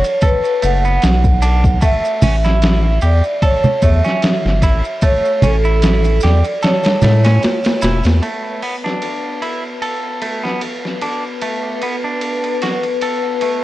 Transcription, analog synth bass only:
0, 0, Header, 1, 2, 480
1, 0, Start_track
1, 0, Tempo, 800000
1, 1096, Time_signature, 4, 2, 24, 8
1, 8179, End_track
2, 0, Start_track
2, 0, Title_t, "Analog synth bass"
2, 0, Program_c, 0, 38
2, 381, Note_on_c, 0, 30, 83
2, 592, Note_off_c, 0, 30, 0
2, 623, Note_on_c, 0, 35, 92
2, 1079, Note_off_c, 0, 35, 0
2, 1338, Note_on_c, 0, 33, 103
2, 1796, Note_off_c, 0, 33, 0
2, 1818, Note_on_c, 0, 40, 97
2, 1933, Note_off_c, 0, 40, 0
2, 2298, Note_on_c, 0, 40, 95
2, 2413, Note_off_c, 0, 40, 0
2, 2674, Note_on_c, 0, 31, 88
2, 2777, Note_on_c, 0, 33, 81
2, 2786, Note_off_c, 0, 31, 0
2, 2892, Note_off_c, 0, 33, 0
2, 3262, Note_on_c, 0, 33, 98
2, 3718, Note_off_c, 0, 33, 0
2, 3744, Note_on_c, 0, 40, 101
2, 3856, Note_off_c, 0, 40, 0
2, 4223, Note_on_c, 0, 45, 78
2, 4434, Note_off_c, 0, 45, 0
2, 4699, Note_on_c, 0, 28, 90
2, 4813, Note_off_c, 0, 28, 0
2, 4829, Note_on_c, 0, 40, 89
2, 4923, Note_off_c, 0, 40, 0
2, 8179, End_track
0, 0, End_of_file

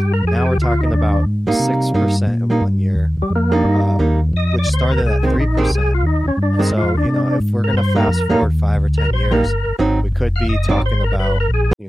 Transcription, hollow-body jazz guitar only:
0, 0, Header, 1, 2, 480
1, 0, Start_track
1, 0, Key_signature, -3, "minor"
1, 0, Tempo, 341103
1, 341, Time_signature, 4, 2, 24, 8
1, 16509, End_track
2, 0, Start_track
2, 0, Title_t, "Hollow-body jazz guitar"
2, 0, Program_c, 0, 26
2, 2068, Note_on_c, 0, 55, 73
2, 2080, Note_on_c, 0, 58, 81
2, 2084, Note_on_c, 0, 63, 78
2, 2699, Note_off_c, 0, 55, 0
2, 2704, Note_off_c, 0, 58, 0
2, 2707, Note_off_c, 0, 63, 0
2, 2733, Note_on_c, 0, 55, 57
2, 2737, Note_on_c, 0, 58, 61
2, 2747, Note_on_c, 0, 63, 75
2, 3009, Note_off_c, 0, 55, 0
2, 3011, Note_off_c, 0, 58, 0
2, 3016, Note_off_c, 0, 63, 0
2, 3518, Note_on_c, 0, 55, 55
2, 3527, Note_on_c, 0, 58, 57
2, 3537, Note_on_c, 0, 63, 68
2, 3682, Note_off_c, 0, 55, 0
2, 3686, Note_off_c, 0, 58, 0
2, 3691, Note_off_c, 0, 63, 0
2, 4949, Note_on_c, 0, 55, 62
2, 4953, Note_on_c, 0, 58, 73
2, 4969, Note_on_c, 0, 63, 79
2, 5580, Note_off_c, 0, 55, 0
2, 5582, Note_off_c, 0, 58, 0
2, 5590, Note_off_c, 0, 63, 0
2, 5615, Note_on_c, 0, 55, 64
2, 5621, Note_on_c, 0, 58, 56
2, 5625, Note_on_c, 0, 63, 62
2, 5890, Note_off_c, 0, 55, 0
2, 5894, Note_off_c, 0, 58, 0
2, 5895, Note_off_c, 0, 63, 0
2, 7361, Note_on_c, 0, 51, 60
2, 7373, Note_on_c, 0, 56, 59
2, 7378, Note_on_c, 0, 60, 59
2, 7524, Note_off_c, 0, 51, 0
2, 7530, Note_off_c, 0, 56, 0
2, 7532, Note_off_c, 0, 60, 0
2, 7842, Note_on_c, 0, 51, 73
2, 7856, Note_on_c, 0, 56, 82
2, 7856, Note_on_c, 0, 60, 84
2, 8004, Note_off_c, 0, 51, 0
2, 8011, Note_off_c, 0, 56, 0
2, 8011, Note_off_c, 0, 60, 0
2, 9275, Note_on_c, 0, 51, 70
2, 9284, Note_on_c, 0, 56, 73
2, 9292, Note_on_c, 0, 60, 69
2, 9441, Note_off_c, 0, 51, 0
2, 9445, Note_off_c, 0, 56, 0
2, 9449, Note_off_c, 0, 60, 0
2, 11185, Note_on_c, 0, 55, 55
2, 11198, Note_on_c, 0, 58, 63
2, 11207, Note_on_c, 0, 63, 71
2, 11355, Note_off_c, 0, 55, 0
2, 11362, Note_off_c, 0, 58, 0
2, 11367, Note_off_c, 0, 63, 0
2, 11674, Note_on_c, 0, 55, 73
2, 11682, Note_on_c, 0, 58, 80
2, 11696, Note_on_c, 0, 63, 88
2, 11840, Note_off_c, 0, 55, 0
2, 11844, Note_off_c, 0, 58, 0
2, 11851, Note_off_c, 0, 63, 0
2, 13105, Note_on_c, 0, 55, 70
2, 13114, Note_on_c, 0, 58, 70
2, 13121, Note_on_c, 0, 63, 70
2, 13275, Note_off_c, 0, 55, 0
2, 13279, Note_off_c, 0, 58, 0
2, 13283, Note_off_c, 0, 63, 0
2, 13774, Note_on_c, 0, 54, 74
2, 13780, Note_on_c, 0, 60, 74
2, 13789, Note_on_c, 0, 63, 87
2, 14049, Note_off_c, 0, 54, 0
2, 14052, Note_off_c, 0, 60, 0
2, 14056, Note_off_c, 0, 63, 0
2, 15039, Note_on_c, 0, 54, 69
2, 15042, Note_on_c, 0, 60, 73
2, 15049, Note_on_c, 0, 63, 69
2, 15201, Note_off_c, 0, 54, 0
2, 15202, Note_off_c, 0, 60, 0
2, 15206, Note_off_c, 0, 63, 0
2, 16509, End_track
0, 0, End_of_file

